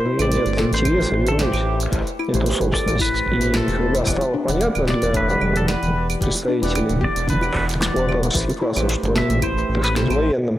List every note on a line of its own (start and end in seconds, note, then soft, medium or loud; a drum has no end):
0.00 0.22 C5 loud
0.05 0.31 E4 medium
0.18 0.39 A1 loud
0.18 0.55 A3 medium
0.18 0.56 E4 medium
0.18 0.56 G4 medium
0.18 0.56 B4 medium
0.18 0.57 C5 loud
0.18 0.74 D5 loud
0.18 closed hi-hat soft
0.18 claves medium
0.18 shaker medium
0.32 closed hi-hat medium
0.32 shaker medium
0.46 0.65 G1 medium
0.46 closed hi-hat soft
0.46 shaker soft
0.57 0.96 A3 medium
0.57 0.96 E4 medium
0.57 0.97 G4 medium
0.57 0.83 A4 loud
0.57 0.97 B4 medium
0.57 0.98 C5 medium
0.57 snare medium
0.72 1.06 A1 loud
0.72 1.29 C5 loud
0.72 closed hi-hat soft
0.72 shaker medium
0.85 1.01 E4 medium
0.85 kick loud
0.85 closed hi-hat medium
0.85 claves medium
0.85 shaker medium
0.98 1.35 A3 medium
0.98 1.36 E4 medium
0.98 1.36 G4 medium
0.98 1.36 B4 medium
0.98 1.37 C5 medium
0.98 shaker soft
1.11 1.47 A1 loud
1.27 1.40 A4 medium
1.27 closed hi-hat soft
1.27 shaker medium
1.37 1.89 A3 medium
1.37 1.89 E4 medium
1.37 1.90 G4 medium
1.37 1.78 G4 medium
1.37 1.90 B4 medium
1.37 1.91 C5 medium
1.37 snare medium
1.37 closed hi-hat soft
1.37 shaker medium
1.53 1.87 A1 medium
1.53 closed hi-hat soft
1.53 claves medium
1.53 shaker soft
1.80 closed hi-hat soft
1.80 shaker medium
1.90 2.03 A1 loud
1.90 2.04 A3 medium
1.90 2.04 E4 medium
1.90 2.05 G4 medium
1.90 2.05 B4 medium
1.90 2.06 C5 medium
1.90 kick loud
1.90 closed hi-hat medium
1.90 shaker medium
2.07 closed hi-hat soft
2.07 shaker soft
2.19 2.45 E4 medium
2.19 claves medium
2.32 2.53 A1 loud
2.32 2.69 A3 medium
2.32 2.70 E4 medium
2.32 2.70 G4 medium
2.32 2.71 B4 medium
2.32 2.71 C5 loud
2.32 closed hi-hat soft
2.32 shaker medium
2.46 closed hi-hat medium
2.46 shaker medium
2.61 2.80 G1 medium
2.61 closed hi-hat soft
2.61 shaker soft
2.71 3.10 A3 medium
2.71 3.10 E4 medium
2.71 2.97 A4 loud
2.71 3.11 B4 medium
2.71 3.12 C5 medium
2.71 3.01 D5 loud
2.71 kick loud
2.87 3.21 A1 loud
2.87 closed hi-hat soft
2.87 claves medium
2.87 shaker medium
2.99 3.15 E4 medium
2.99 3.56 B4 loud
2.99 kick loud
2.99 closed hi-hat medium
2.99 shaker medium
3.13 3.37 A3 medium
3.13 3.38 E4 medium
3.13 3.38 G4 medium
3.13 3.38 B4 medium
3.13 3.39 C5 medium
3.13 shaker soft
3.26 3.61 A1 medium
3.26 kick medium
3.39 3.76 A3 medium
3.39 3.77 E4 medium
3.39 3.77 G4 medium
3.39 3.78 B4 medium
3.39 3.78 C5 medium
3.39 closed hi-hat soft
3.39 shaker medium
3.54 3.93 A4 medium
3.54 snare medium
3.54 closed hi-hat soft
3.54 claves medium
3.54 shaker medium
3.68 4.02 E1 medium
3.68 closed hi-hat soft
3.68 shaker soft
3.78 4.03 A3 medium
3.78 4.03 E4 medium
3.78 4.04 G4 medium
3.78 4.04 B4 medium
3.78 4.05 C5 medium
3.95 closed hi-hat soft
3.95 shaker medium
4.05 4.17 E1 loud
4.05 4.18 E3 medium
4.05 4.18 E4 medium
4.05 4.19 G4 medium
4.05 4.19 D5 medium
4.05 4.20 F#5 loud
4.05 kick loud
4.05 closed hi-hat soft
4.05 claves medium
4.05 shaker medium
4.21 closed hi-hat soft
4.21 high bongo medium
4.21 shaker soft
4.34 4.59 D4 medium
4.46 4.68 E1 loud
4.46 4.83 E3 medium
4.46 4.84 E4 medium
4.46 4.84 G4 medium
4.46 4.84 D5 medium
4.46 4.85 F#5 loud
4.46 closed hi-hat soft
4.46 shaker medium
4.61 closed hi-hat medium
4.61 shaker medium
4.75 4.95 D1 medium
4.75 closed hi-hat soft
4.75 claves medium
4.75 shaker soft
4.85 5.24 E3 medium
4.85 5.24 E4 medium
4.85 5.25 G4 medium
4.85 5.11 G4 loud
4.85 5.25 D5 medium
4.85 5.26 F#5 medium
4.85 snare medium
4.90 5.16 D5 loud
5.02 5.36 E1 loud
5.02 closed hi-hat soft
5.02 shaker medium
5.14 5.29 D4 medium
5.14 5.58 B4 loud
5.14 kick loud
5.14 closed hi-hat medium
5.14 shaker medium
5.27 5.64 E3 medium
5.27 5.64 E4 medium
5.27 5.65 G4 medium
5.27 5.65 D5 medium
5.27 5.65 F#5 medium
5.27 shaker soft
5.41 5.76 E1 loud
5.41 claves medium
5.56 5.69 A4 medium
5.56 closed hi-hat soft
5.56 shaker medium
5.66 6.17 E3 medium
5.66 6.18 E4 medium
5.66 6.18 G4 medium
5.66 6.07 B4 medium
5.66 6.18 D5 medium
5.66 6.19 F#5 medium
5.66 snare medium
5.66 closed hi-hat medium
5.66 shaker medium
5.82 6.16 E1 medium
5.82 closed hi-hat soft
5.82 shaker soft
6.10 closed hi-hat soft
6.10 claves medium
6.10 shaker medium
6.20 6.32 E1 loud
6.20 6.33 E3 medium
6.20 6.33 E4 medium
6.20 6.34 G4 medium
6.20 6.34 D5 medium
6.20 6.34 F#5 loud
6.20 kick loud
6.20 closed hi-hat medium
6.20 shaker medium
6.35 closed hi-hat soft
6.35 high bongo medium
6.35 shaker soft
6.48 6.73 D4 medium
6.61 6.82 E1 loud
6.61 6.98 E3 medium
6.61 6.98 E4 medium
6.61 6.99 G4 medium
6.61 6.99 D5 medium
6.61 7.00 F#5 loud
6.61 closed hi-hat soft
6.61 shaker medium
6.75 closed hi-hat medium
6.75 claves medium
6.75 shaker medium
6.89 7.09 D1 medium
6.89 closed hi-hat soft
6.89 shaker soft
6.99 7.38 E3 medium
6.99 7.39 E4 medium
6.99 7.25 G4 loud
6.99 7.39 G4 medium
6.99 7.40 D5 medium
6.99 7.40 F#5 medium
6.99 kick loud
7.04 7.29 D5 loud
7.16 7.50 E1 loud
7.16 closed hi-hat soft
7.16 shaker medium
7.27 7.43 D4 medium
7.27 7.55 B4 loud
7.27 kick loud
7.27 closed hi-hat medium
7.27 shaker medium
7.41 7.78 E3 medium
7.41 7.78 E4 medium
7.41 7.79 G4 medium
7.41 7.79 D5 medium
7.41 7.80 F#5 medium
7.41 high bongo medium
7.41 claves medium
7.41 shaker soft
7.54 7.90 E1 loud
7.54 7.64 B4 medium
7.54 kick medium
7.69 closed hi-hat soft
7.69 shaker medium
7.79 8.31 E3 medium
7.79 8.32 E4 medium
7.79 8.32 G4 medium
7.79 8.33 D5 medium
7.79 8.21 D5 medium
7.79 8.33 F#5 loud
7.79 snare medium
7.79 closed hi-hat medium
7.79 high bongo medium
7.79 shaker soft
7.96 8.30 E1 medium
7.96 closed hi-hat soft
7.96 shaker soft
8.09 claves medium
8.23 closed hi-hat soft
8.23 shaker medium
8.33 8.46 A1 loud
8.33 8.46 A3 medium
8.33 8.47 E4 medium
8.33 8.47 G4 medium
8.33 8.48 B4 medium
8.33 8.48 C5 loud
8.33 kick loud
8.33 closed hi-hat medium
8.33 shaker soft
8.50 closed hi-hat soft
8.50 high bongo soft
8.50 shaker soft
8.62 8.88 E4 medium
8.75 8.96 A1 loud
8.75 9.12 A3 medium
8.75 9.12 E4 medium
8.75 9.13 G4 medium
8.75 9.13 B4 medium
8.75 9.14 C5 loud
8.75 closed hi-hat soft
8.75 claves medium
8.75 shaker medium
8.89 closed hi-hat medium
8.89 shaker medium
9.03 9.22 G1 medium
9.03 closed hi-hat soft
9.03 shaker soft
9.14 9.53 A3 medium
9.14 9.53 E4 medium
9.14 9.53 G4 medium
9.14 9.40 A4 loud
9.14 9.54 B4 medium
9.14 9.54 C5 medium
9.14 9.44 E5 loud
9.14 snare medium
9.30 9.64 A1 loud
9.30 closed hi-hat soft
9.30 shaker medium
9.42 9.58 E4 medium
9.42 9.84 C5 loud
9.42 kick loud
9.42 closed hi-hat medium
9.42 claves medium
9.42 shaker medium
9.56 9.92 A3 medium
9.56 9.93 E4 medium
9.56 9.93 G4 medium
9.56 9.94 B4 medium
9.56 9.94 C5 medium
9.56 shaker soft
9.69 10.04 A1 loud
9.84 9.97 B4 medium
9.84 closed hi-hat soft
9.84 shaker medium
9.94 10.33 A3 medium
9.94 10.33 E4 medium
9.94 10.33 G4 medium
9.94 10.33 A4 medium
9.94 10.33 C5 medium
9.94 10.33 C5 loud
9.94 snare medium
9.94 closed hi-hat medium
9.94 shaker soft
10.10 10.33 A1 medium
10.10 closed hi-hat soft
10.10 claves medium
10.10 shaker soft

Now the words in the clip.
у нее нет интереса вернуть эту собственность. И когда стало понятно для представителей эксплуататорских классов, что они, так сказать, военным